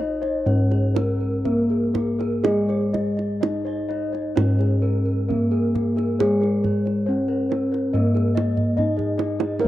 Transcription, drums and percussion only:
0.23 kendang slap
0.47 kendang slap
0.71 kendang slap
0.96 kendang high
1.45 kendang slap, kendang low
1.95 kendang slap, kendang high, kendang low
2.21 kendang slap
2.45 kendang high, kendang low
2.70 kendang slap
2.94 kendang slap, kendang high, kendang low
3.19 kendang slap
3.43 kendang high
3.91 kendang slap
4.15 kendang slap
4.37 kendang slap, kendang high
4.61 kendang slap
5.31 kendang slap, kendang low
5.75 kendang slap, kendang low
5.98 kendang slap
6.20 kendang high, kendang low
6.43 kendang slap
6.64 kendang slap, kendang low
6.87 kendang slap
7.52 kendang slap, kendang high
7.74 kendang slap
7.95 kendang slap
8.17 kendang slap
8.37 kendang high
8.57 kendang low
8.78 kendang low
8.99 kendang low
9.19 kendang high
9.40 kendang high
9.59 kendang high

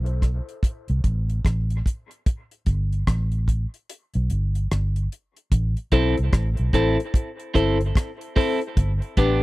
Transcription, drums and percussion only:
0.06 closed hi-hat
0.22 kick, cross-stick, closed hi-hat
0.49 closed hi-hat
0.63 kick, closed hi-hat
0.88 closed hi-hat
1.04 kick, closed hi-hat
1.30 closed hi-hat
1.45 kick, cross-stick, closed hi-hat
1.70 closed hi-hat
1.86 kick, closed hi-hat
2.11 closed hi-hat
2.26 kick, closed hi-hat
2.51 closed hi-hat
2.66 kick, closed hi-hat
2.93 closed hi-hat
3.07 kick, cross-stick, closed hi-hat
3.32 closed hi-hat
3.48 kick, closed hi-hat
3.74 closed hi-hat
3.90 closed hi-hat
4.14 closed hi-hat
4.30 closed hi-hat
4.55 closed hi-hat
4.71 cross-stick, closed hi-hat
4.96 closed hi-hat
5.12 closed hi-hat
5.36 closed hi-hat
5.52 kick, closed hi-hat
5.77 closed hi-hat
5.92 kick, closed hi-hat
6.17 closed hi-hat
6.33 kick, cross-stick, closed hi-hat
6.57 closed hi-hat
6.73 kick, closed hi-hat
7.00 closed hi-hat
7.14 kick, closed hi-hat
7.40 closed hi-hat
7.55 kick, closed hi-hat
7.81 closed hi-hat
7.95 kick, cross-stick, closed hi-hat
8.21 closed hi-hat
8.36 kick, open hi-hat
8.62 closed hi-hat
8.77 kick, closed hi-hat
9.02 closed hi-hat
9.17 kick, closed hi-hat

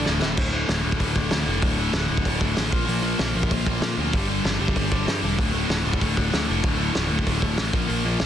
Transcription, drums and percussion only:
0.06 snare
0.22 snare
0.37 kick, crash
0.69 snare, open hi-hat
0.92 kick
1.00 kick, open hi-hat
1.16 kick
1.31 snare, open hi-hat
1.62 kick, open hi-hat
1.93 snare, open hi-hat
2.17 kick
2.25 kick, open hi-hat
2.41 kick
2.57 snare, open hi-hat
2.72 kick
2.88 open hi-hat
3.19 snare, open hi-hat
3.43 kick
3.51 kick, open hi-hat
3.66 kick
3.82 snare, open hi-hat
4.13 kick, open hi-hat
4.45 snare, open hi-hat
4.68 kick
4.76 kick, open hi-hat
4.92 kick
5.08 snare, open hi-hat
5.39 kick, open hi-hat
5.70 snare, open hi-hat
5.93 kick
6.01 kick, open hi-hat
6.17 kick
6.33 snare, open hi-hat
6.64 kick, open hi-hat
6.95 snare, open hi-hat
7.19 kick
7.27 kick, open hi-hat
7.42 kick
7.58 snare, open hi-hat
7.73 kick
7.89 open hi-hat
8.20 snare, open hi-hat

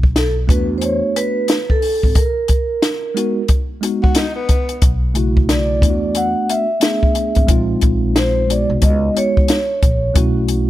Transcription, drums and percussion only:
0.03 kick
0.16 snare, closed hi-hat
0.49 kick, closed hi-hat
0.82 closed hi-hat
1.16 closed hi-hat
1.48 snare, closed hi-hat
1.70 kick
1.82 open hi-hat
2.03 kick
2.15 kick, closed hi-hat
2.48 kick, closed hi-hat
2.82 snare, closed hi-hat
3.17 closed hi-hat
3.48 kick, closed hi-hat
3.83 closed hi-hat
4.04 kick
4.15 snare, closed hi-hat
4.49 kick, closed hi-hat
4.69 closed hi-hat
4.82 kick, closed hi-hat
5.15 closed hi-hat
5.37 kick
5.49 snare, closed hi-hat
5.82 kick, closed hi-hat
6.15 closed hi-hat
6.50 closed hi-hat
6.81 snare, closed hi-hat
7.03 kick
7.15 closed hi-hat
7.35 kick, closed hi-hat
7.48 kick, closed hi-hat
7.81 kick, closed hi-hat
8.16 snare, closed hi-hat
8.50 closed hi-hat
8.82 kick, closed hi-hat
9.17 closed hi-hat
9.37 kick
9.48 snare, closed hi-hat
9.83 kick, closed hi-hat
10.16 kick, closed hi-hat
10.48 closed hi-hat

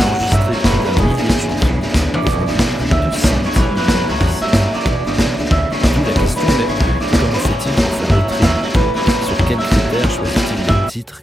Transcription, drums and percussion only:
0.19 snare
0.26 snare
0.32 kick, snare
0.52 snare
0.58 snare
0.64 kick, snare, hi-hat pedal
0.84 snare
0.91 snare
0.97 kick, snare
1.17 snare
1.23 snare
1.29 kick, snare, hi-hat pedal
1.49 snare
1.56 snare
1.62 kick, snare
1.82 snare
1.88 snare
1.94 kick, snare, hi-hat pedal
2.14 floor tom
2.26 kick, snare
2.47 snare
2.53 snare
2.59 kick, snare, hi-hat pedal
2.79 snare
2.85 snare
2.91 kick, snare
3.11 snare
3.18 snare
3.24 kick, snare, hi-hat pedal
3.43 snare
3.50 snare
3.56 kick, snare
3.76 snare
3.82 snare
3.88 kick, snare, hi-hat pedal
4.08 snare
4.14 snare
4.21 kick, snare
4.40 snare
4.47 snare
4.53 kick, snare, hi-hat pedal
4.73 snare
4.80 snare
4.86 kick, snare
5.06 snare
5.13 snare
5.18 kick, snare, hi-hat pedal
5.39 snare
5.45 snare
5.51 kick, snare
5.71 snare
5.78 snare
5.83 kick, snare, hi-hat pedal
6.04 snare
6.10 snare
6.16 kick, snare
6.36 snare
6.43 snare
6.48 kick, snare, hi-hat pedal
6.68 snare
6.75 snare
6.81 kick, snare
7.00 snare
7.07 snare
7.13 kick, snare, hi-hat pedal
7.33 snare
7.45 kick, snare
7.65 snare
7.72 snare
7.78 kick, snare, hi-hat pedal
7.98 snare
8.04 snare
8.10 kick, snare
8.30 snare
8.36 snare
8.42 kick, snare, hi-hat pedal
8.62 snare
8.69 snare
8.75 kick, snare
8.95 snare
9.01 snare
9.07 kick, snare, hi-hat pedal
9.28 snare
9.33 snare
9.39 kick, snare
9.59 snare
9.66 snare
9.71 kick, snare, hi-hat pedal
9.91 snare
9.98 snare
10.04 kick, snare
10.24 snare
10.30 snare
10.36 kick, snare, hi-hat pedal
10.56 snare
10.62 snare
10.69 kick, snare

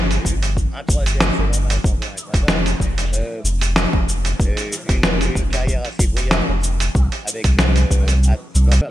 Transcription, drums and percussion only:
0.11 open hi-hat, cabasa
0.25 kick, cabasa
0.43 open hi-hat, cabasa
0.57 kick, cabasa
0.89 kick, cabasa
1.06 open hi-hat, cabasa
1.20 snare, cabasa
1.53 cabasa
1.70 open hi-hat, cabasa
1.84 kick, cabasa
2.02 open hi-hat
2.17 cabasa
2.34 kick, open hi-hat, cabasa
2.48 snare, cabasa
2.66 open hi-hat, cabasa
2.80 kick, cabasa
2.98 open hi-hat, cabasa
3.13 cabasa
3.45 cabasa
3.61 open hi-hat, cabasa
3.76 snare, cabasa
3.93 kick
4.09 cabasa
4.25 open hi-hat, cabasa
4.40 kick, cabasa
4.57 open hi-hat, cabasa
4.72 cabasa
4.89 kick, open hi-hat, cabasa
5.03 snare, cabasa
5.21 open hi-hat, cabasa
5.35 kick, cabasa
5.53 open hi-hat, cabasa
5.67 kick, cabasa
5.85 open hi-hat
5.99 kick, cabasa
6.17 open hi-hat, cabasa
6.31 snare, cabasa
6.64 cabasa
6.80 open hi-hat, cabasa
6.95 kick, cabasa
7.12 open hi-hat
7.28 cabasa
7.44 kick, open hi-hat, cabasa
7.59 snare, cabasa
7.76 open hi-hat, cabasa
7.91 kick, cabasa
8.08 open hi-hat, cabasa
8.23 cabasa
8.55 cabasa
8.72 open hi-hat, cabasa

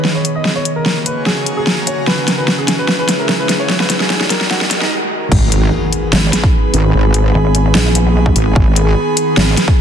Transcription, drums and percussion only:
0.05 snare
0.25 closed hi-hat
0.45 snare
0.65 closed hi-hat
0.86 snare
1.06 closed hi-hat
1.26 snare
1.46 closed hi-hat
1.67 snare
1.87 closed hi-hat
2.07 snare
2.28 snare, closed hi-hat
2.48 snare
2.68 snare, closed hi-hat
2.88 snare
3.09 snare, closed hi-hat
3.29 snare
3.49 snare, closed hi-hat
3.69 snare
3.80 snare
3.90 snare, closed hi-hat
4.00 snare
4.10 snare
4.21 snare
4.30 snare, closed hi-hat
4.41 snare
4.51 snare
4.61 snare
4.71 snare, closed hi-hat
4.81 snare
5.32 kick, crash
5.52 closed hi-hat
5.93 closed hi-hat
6.13 snare
6.33 snare, closed hi-hat
6.43 kick
6.74 closed hi-hat
7.14 closed hi-hat
7.55 closed hi-hat
7.75 snare
7.95 closed hi-hat
8.26 kick
8.36 closed hi-hat
8.56 kick
8.76 closed hi-hat
9.17 closed hi-hat
9.37 snare
9.57 snare, closed hi-hat
9.68 kick

